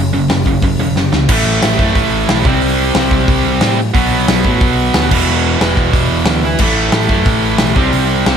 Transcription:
Already playing: distorted electric guitar F#2 C#3
0.13 picked electric bass F#1, distorted electric guitar F#2 C#3
0.28 picked electric bass F#1, distorted electric guitar F#2 C#3, snare, open hi-hat
0.45 picked electric bass F#1, distorted electric guitar F#2 C#3, kick
0.62 picked electric bass F#1, distorted electric guitar F#2 C#3, kick, open hi-hat
0.79 picked electric bass E1, distorted electric guitar F#2 C#3
0.95 picked electric bass F#1, distorted electric guitar F#2 C#3, snare
1.13 picked electric bass C#2, distorted electric guitar F#2 C#3, snare
1.29 picked electric bass A1, distorted electric guitar A2 E3, kick, crash
1.34 distorted electric guitar A3
1.46 picked electric bass A1
1.62 picked electric bass A1, snare, open hi-hat
1.78 picked electric bass F#2, distorted electric guitar A2 E3 A3, kick
1.95 picked electric bass A1, kick, open hi-hat
2.29 picked electric bass B1, snare, open hi-hat
2.45 picked electric bass C2, distorted electric guitar C3 G3, kick
2.49 distorted electric guitar C4
2.62 picked electric bass C2, open hi-hat
2.94 picked electric bass C2, distorted electric guitar C3 G3, snare, open hi-hat
2.98 distorted electric guitar C4
3.11 picked electric bass C2, kick
3.28 picked electric bass C2, kick, open hi-hat
3.46 picked electric bass C2
3.61 picked electric bass A2, snare, open hi-hat
3.94 picked electric bass B1, distorted electric guitar B2 F#3, kick, open hi-hat
3.99 distorted electric guitar B3
4.12 picked electric bass B1
4.28 picked electric bass B1, snare, open hi-hat
4.44 picked electric bass A2, distorted electric guitar B2 F#3 B3, kick
4.61 picked electric bass B1, kick, open hi-hat
4.94 picked electric bass D2, snare, open hi-hat
5.10 picked electric bass E1, distorted electric guitar E2 B2 E3, kick, crash
5.27 picked electric bass E1
5.59 picked electric bass E1, distorted electric guitar E2 B2 E3, snare, open hi-hat
5.77 picked electric bass E1, kick
5.93 picked electric bass E1, kick, open hi-hat
6.10 picked electric bass E1
6.25 picked electric bass D2, snare, open hi-hat
6.59 picked electric bass A1, distorted electric guitar A2 E3, kick, crash
6.63 distorted electric guitar A3
6.76 picked electric bass A1
6.92 picked electric bass A1, snare, open hi-hat
7.09 picked electric bass F#2, distorted electric guitar E3 A3, kick
7.13 distorted electric guitar A2
7.26 picked electric bass A1, kick, open hi-hat
7.58 picked electric bass B1, snare, open hi-hat
7.76 picked electric bass C2, distorted electric guitar C3 G3 C4, kick
7.93 picked electric bass C2, open hi-hat
8.26 picked electric bass C2, distorted electric guitar C3 G3 C4, snare, open hi-hat

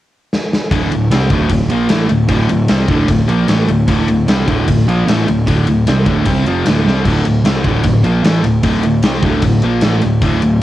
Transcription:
0.33 snare
0.53 snare
0.71 picked electric bass D1, distorted electric guitar D2 A2 D3, kick, ride
0.90 picked electric bass D1, distorted electric guitar D2 A2, ride
1.10 picked electric bass C2, distorted electric guitar C3 G3 C4, snare, ride
1.30 picked electric bass D1, distorted electric guitar D2 A2 D3, kick, ride
1.49 picked electric bass D1, distorted electric guitar D2 A2, kick, ride
1.69 picked electric bass A#1, distorted electric guitar A#2 F3 A#3, ride
1.89 picked electric bass A1, distorted electric guitar A2 E3 A3, snare, ride
2.09 picked electric bass D1, distorted electric guitar D2 A2, ride
2.29 picked electric bass D1, distorted electric guitar D2 A2 D3, kick, ride
2.49 picked electric bass D1, distorted electric guitar D2 A2, ride
2.68 picked electric bass C2, distorted electric guitar C3 G3 C4, snare, ride
2.88 picked electric bass D1, distorted electric guitar D2 A2 D3, kick, ride
3.08 picked electric bass D1, distorted electric guitar D2 A2, kick, ride
3.28 picked electric bass A#1, distorted electric guitar A#2 F3 A#3, ride
3.48 picked electric bass A1, distorted electric guitar A2 E3 A3, snare, ride
3.68 picked electric bass D1, distorted electric guitar D2 A2, ride
3.88 picked electric bass D1, distorted electric guitar D2 A2 D3, kick, ride
4.08 picked electric bass D1, distorted electric guitar D2 A2, ride
4.27 picked electric bass C2, distorted electric guitar C3 G3 C4, snare, ride
4.47 picked electric bass D1, distorted electric guitar D2 A2 D3, kick, ride
4.68 picked electric bass D1, distorted electric guitar D2 A2, kick, ride
4.87 picked electric bass A#1, distorted electric guitar A#2 F3 A#3, ride
5.06 picked electric bass A1, distorted electric guitar A2 E3 A3, snare, ride
5.27 picked electric bass D1, distorted electric guitar D2 A2, ride
5.47 picked electric bass D1, distorted electric guitar D2 A2 D3, kick, ride
5.67 picked electric bass D1, distorted electric guitar D2 A2, ride
5.87 picked electric bass C2, distorted electric guitar C3 G3 C4, snare, ride
6.06 picked electric bass D1, distorted electric guitar D2 A2 D3, kick, ride
6.25 picked electric bass C2, distorted electric guitar C3 G3 C4, kick, ride
6.46 picked electric bass F1, distorted electric guitar F2 C3 F3, ride
6.66 picked electric bass D1, distorted electric guitar D2 A2 D3, snare, ride
6.86 picked electric bass C2, distorted electric guitar C3 G3 C4, snare
7.05 picked electric bass D1, distorted electric guitar D2 A2 D3, kick, splash, crash
7.25 picked electric bass D1, distorted electric guitar D2 A2, ride
7.45 picked electric bass C2, distorted electric guitar C3 G3 C4, snare, ride
7.64 picked electric bass D1, distorted electric guitar D2 A2 D3, kick, ride
7.83 picked electric bass D1, distorted electric guitar D2 A2, kick, ride
8.04 picked electric bass A#1, distorted electric guitar A#2 F3 A#3, ride
8.23 picked electric bass A1, distorted electric guitar A2 E3 A3, snare, ride
8.44 picked electric bass D1, distorted electric guitar D2 A2, snare, ride
8.63 picked electric bass D1, distorted electric guitar D2 A2 D3, kick, ride
8.83 picked electric bass D1, distorted electric guitar D2 A2, ride
9.03 picked electric bass C2, distorted electric guitar C3 G3 C4, snare, ride
9.22 picked electric bass D1, distorted electric guitar D2 A2 D3, kick, ride
9.42 picked electric bass D1, distorted electric guitar D2 A2, kick, ride
9.62 picked electric bass A#1, distorted electric guitar A#2 F3 A#3, ride
9.81 picked electric bass A1, distorted electric guitar A2 E3 A3, snare, ride
10.02 picked electric bass D1, distorted electric guitar D2 A2, snare, ride
10.21 picked electric bass D1, distorted electric guitar D2 A2 D3, kick, ride
10.42 picked electric bass D1, distorted electric guitar D2 A2, ride

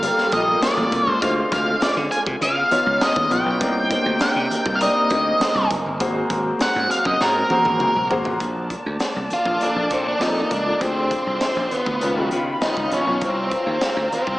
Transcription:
Already playing: grand piano G3 A#3 F4 A4, string section G3 A#3 F4 A4, lead electric guitar F5
0.03 grand piano G3 A#3 F4 A4, closed hi-hat, muted conga
0.18 snare
0.32 slap bass A#1, grand piano G3 A#3 F4 A4, lead electric guitar D#5, kick, closed hi-hat
0.61 lead electric guitar D5, snare, closed hi-hat, high conga
0.77 slap bass A1, high conga
0.91 slap bass C2, kick, closed hi-hat, high conga
1.07 slap bass C#2, lead electric guitar C5
1.21 slap bass D2, string section D3 G#3 C4, grand piano G#3 D4 D#4 C5, lead electric guitar F5, kick, closed hi-hat, muted conga
1.29 grand piano F4
1.52 slap bass D2, lead electric guitar F5, kick, closed hi-hat, muted conga
1.81 lead electric guitar D5, muted slap bass stroke, snare, closed hi-hat, high conga
1.97 slap bass D3
2.11 lead electric guitar G#5, closed hi-hat
2.27 slap bass C3, kick
2.41 slap bass C#3, string section C#3 B3, lead electric guitar F5, closed hi-hat, muted conga
2.71 grand piano B3 D#4 F4 C#5, closed hi-hat, muted conga, low conga
2.86 slap bass C#2
3.00 lead electric guitar D#5, snare, closed hi-hat, high conga
3.16 slap bass D#2, kick, high conga
3.30 slap bass A#1, grand piano B3 D#4 F4 C#5, lead electric guitar G5, closed hi-hat, high conga
3.46 slap bass B1
3.60 slap bass C2, string section C3 A#3 C4, grand piano A#3 D4 D#4 C5, kick, closed hi-hat, muted conga
3.90 grand piano A#3 D4 D#4 C5, kick, closed hi-hat, muted conga
4.06 slap bass D2
4.19 lead electric guitar G5, muted slap bass stroke, snare, closed hi-hat, high conga
4.36 slap bass C3
4.50 closed hi-hat, low conga
4.65 slap bass C2, kick
4.75 lead electric guitar F5
4.81 grand piano A#3 D4 D#4 D5, lead electric guitar D#5, closed hi-hat, muted conga
5.10 slap bass D2, grand piano A#3 C4 D#4 D#5, kick, closed hi-hat
5.40 snare, closed hi-hat, high conga
5.55 slap bass C2, high conga
5.70 slap bass F#1, kick, closed hi-hat, high conga
5.86 slap bass G1
5.99 slap bass G#1, string section F#3 G#3 C4, grand piano A#3 F#4 G#4 C5, kick, closed hi-hat, muted conga
6.30 slap bass G#1, kick, closed hi-hat, muted conga
6.59 lead electric guitar F#5, muted slap bass stroke, snare, closed hi-hat, high conga
6.76 slap bass G#2
6.91 lead electric guitar F5, closed hi-hat
7.05 slap bass F#2, lead electric guitar D#5, kick
7.21 slap bass G#2, lead electric guitar A#4, snare, muted conga
7.50 grand piano A#3 F#4 G#4 C5, high tom, low conga
7.65 slap bass G#1, high tom
7.79 mid tom, high conga
7.96 slap bass A#1, high conga
8.10 slap bass G#1, grand piano A#3 F#4 G#4 C5, floor tom, high conga
8.25 slap bass A1, floor tom
8.40 slap bass A#1, string section A#3 D5 A5, kick, closed hi-hat, muted conga
8.70 kick, closed hi-hat, muted conga
8.86 slap bass D2
8.99 snare, closed hi-hat, high conga
9.16 slap bass C2
9.30 lead electric guitar F4, closed hi-hat, low conga
9.45 slap bass A#1, kick
9.60 grand piano F3 A#3 D4 A4, lead electric guitar D4, closed hi-hat, muted conga
9.76 slap bass A#1, grand piano F3 A#3 D4 A4
9.90 slap bass A#2, lead electric guitar C4, kick, closed hi-hat
10.08 lead electric guitar D4
10.19 slap bass F2, grand piano F3 A#3 A4 D5, lead electric guitar D#4, snare, closed hi-hat, high conga
10.50 slap bass C#2, lead electric guitar D4, kick, closed hi-hat, high conga
10.65 grand piano F3 A#3 D4 A4
10.80 slap bass D2, grand piano F3 C4 D4 G#4, lead electric guitar C4, string section F4 D5 C6, kick, closed hi-hat, muted conga
11.11 kick, closed hi-hat, muted conga
11.27 slap bass C2
11.41 snare, closed hi-hat, high conga
11.56 slap bass A#1
11.71 lead electric guitar B3, closed hi-hat, low conga
11.86 slap bass D2, kick
12.00 slap bass C#2, grand piano D#3 B3 C#4 F4, string section F5 B5, closed hi-hat, muted conga
12.16 slap bass C#2, grand piano D#3 B3 C#4 F4
12.31 slap bass C#3, closed hi-hat, muted conga, low conga
12.61 grand piano D#3 B3 C#4 F4, lead electric guitar D#4, snare, closed hi-hat, high conga
12.77 slap bass C#2, kick
12.91 slap bass A#1, lead electric guitar C#4, closed hi-hat, high conga
13.06 slap bass B1, grand piano D#3 B3 C#4 F4
13.20 slap bass C2, string section D5 A#5, kick, closed hi-hat, muted conga
13.24 lead electric guitar C4
13.51 kick, closed hi-hat, muted conga
13.66 slap bass D#2
13.81 snare, closed hi-hat, high conga
13.97 slap bass D2
14.12 lead electric guitar C4, closed hi-hat, low conga
14.27 slap bass C2, kick

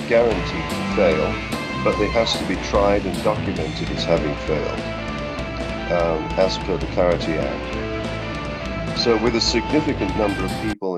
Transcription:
Already playing: fingered electric bass D2, distorted electric guitar D3 A3 D4
0.19 fingered electric bass A1, distorted electric guitar A2 E3
0.30 fingered electric bass A1, distorted electric guitar A2 E3 A3, lead electric guitar A4 D5, kick, open hi-hat
0.50 fingered electric bass E2, distorted electric guitar E3 B3 E4, lead electric guitar A4 D5
0.69 fingered electric bass G2, distorted electric guitar G3 D4, lead electric guitar A4 D5, snare, open hi-hat, tambourine
0.74 distorted electric guitar G4
0.91 lead electric guitar C5 E5, kick
1.11 fingered electric bass A1, distorted electric guitar A2 E3, lead electric guitar C5 E5, kick, open hi-hat
1.20 fingered electric bass A2, distorted electric guitar A3
1.24 distorted electric guitar E4
1.31 lead electric guitar C5 E5, muted fingered electric bass stroke, muted distorted electric guitar stroke
1.50 fingered electric bass D2, distorted electric guitar D3 A3 D4, snare, open hi-hat, tambourine
1.54 lead electric guitar C5
1.69 fingered electric bass C2, distorted electric guitar C3 G3 C4
1.92 fingered electric bass A1, distorted electric guitar A2 E3, kick, open hi-hat
2.11 fingered electric bass D2, distorted electric guitar D3 A3 D4
2.33 snare, open hi-hat, tambourine
2.41 fingered electric bass E2, distorted electric guitar E3 B3
2.54 fingered electric bass D2, distorted electric guitar D3 A3 D4, kick
2.74 fingered electric bass C2, distorted electric guitar C3 G3 C4, kick, open hi-hat
2.91 fingered electric bass G1
2.96 distorted electric guitar G2 D3 G3
3.14 fingered electric bass D2, distorted electric guitar D3 A3 D4, snare, tambourine
3.26 high tom
3.36 fingered electric bass E2, distorted electric guitar E3 B3, mid tom
3.46 fingered electric bass G2, distorted electric guitar G3 D4, floor tom
3.55 fingered electric bass A1, distorted electric guitar A2 E3, kick, crash
3.65 fingered electric bass A1, distorted electric guitar A2 E3
3.78 fingered electric bass A1, distorted electric guitar A2 E3
3.87 fingered electric bass C2, distorted electric guitar C3 G3, kick
3.96 fingered electric bass A1, distorted electric guitar A2 E3, lead electric guitar E4, snare, crash
4.06 fingered electric bass A1, distorted electric guitar A2 E3
4.14 fingered electric bass D2, distorted electric guitar D3 A3 D4, lead electric guitar C4, kick
4.37 lead electric guitar C4, crash
4.47 fingered electric bass A2, distorted electric guitar A3 E4 A4, kick
4.55 lead electric guitar E4
4.74 fingered electric bass A1, distorted electric guitar A2 E3 A3, lead electric guitar E4, snare, crash
4.98 lead electric guitar D4
5.08 fingered electric bass D2, distorted electric guitar D3 A3 D4, kick
5.18 kick, crash
5.28 muted fingered electric bass stroke, muted distorted electric guitar stroke
5.37 fingered electric bass C2, distorted electric guitar C3 G3, lead electric guitar E4, kick
5.47 fingered electric bass A1, distorted electric guitar A2 E3
5.58 lead electric guitar E4, snare, crash
5.67 fingered electric bass A1, distorted electric guitar A2 E3 A3, kick
5.78 lead electric guitar G4
5.87 fingered electric bass A1, distorted electric guitar A2 E3
5.98 fingered electric bass C2, distorted electric guitar C3 G3, lead electric guitar A4, kick, crash
6.07 fingered electric bass A1, distorted electric guitar A2 E3
6.30 fingered electric bass A1, distorted electric guitar A2 E3 A3, kick
6.40 snare, crash
6.59 fingered electric bass D2, distorted electric guitar D3 A3 D4, kick
6.80 fingered electric bass A1, distorted electric guitar A2 E3, kick, crash
6.87 fingered electric bass A1, distorted electric guitar A2 E3
6.98 fingered electric bass A1, distorted electric guitar A2 E3
7.09 fingered electric bass C2, distorted electric guitar C3 G3, kick
7.19 fingered electric bass A1, distorted electric guitar A2 E3, lead electric guitar E4, snare, crash
7.29 fingered electric bass A1, distorted electric guitar A2 E3
7.40 fingered electric bass D2, distorted electric guitar D3 A3 D4, lead electric guitar C4, kick
7.61 lead electric guitar C4, crash
7.70 fingered electric bass A2, distorted electric guitar A3 E4 A4, kick
7.80 lead electric guitar E4
7.99 fingered electric bass A1, distorted electric guitar A2 E3, lead electric guitar E4
8.03 distorted electric guitar A3, snare, crash
8.21 lead electric guitar D4
8.32 fingered electric bass D2, distorted electric guitar D3 A3 D4, kick
8.45 kick, crash
8.53 muted distorted electric guitar stroke, muted fingered electric bass stroke
8.60 distorted electric guitar C3 G3, lead electric guitar E4
8.65 fingered electric bass C2, kick
8.74 fingered electric bass A1, distorted electric guitar A2 E3
8.80 lead electric guitar E4
8.87 snare, crash
8.93 fingered electric bass A1, distorted electric guitar A2 E3, kick
9.00 fingered electric bass D2, distorted electric guitar D3 A3 D4, lead electric guitar G4
9.20 lead electric guitar A4
9.25 fingered electric bass A1, distorted electric guitar A2 E3 A3, kick, crash
9.46 fingered electric bass E2, distorted electric guitar E3 B3 E4, kick
9.66 fingered electric bass A1, distorted electric guitar A2 E3 A3, crash
9.70 snare
9.87 fingered electric bass G1, distorted electric guitar G2 D3, kick
9.97 fingered electric bass G2, distorted electric guitar G3 D4
10.01 lead electric guitar A4
10.06 fingered electric bass A1, distorted electric guitar A2 E3, kick, tambourine, crash
10.16 fingered electric bass A1, distorted electric guitar A2 E3
10.22 lead electric guitar G4
10.27 fingered electric bass A1, distorted electric guitar A2 E3, tambourine
10.38 fingered electric bass C2, distorted electric guitar C3 G3, kick
10.48 fingered electric bass A1, distorted electric guitar A2 E3, snare, tambourine, crash
10.57 fingered electric bass A1, distorted electric guitar A2 E3
10.68 fingered electric bass D2, distorted electric guitar D3 A3, tambourine

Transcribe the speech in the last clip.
guaranteed to fail, but they has to be tried and documented as having failed, um, as per the Clarity Act. So, with a significant number of people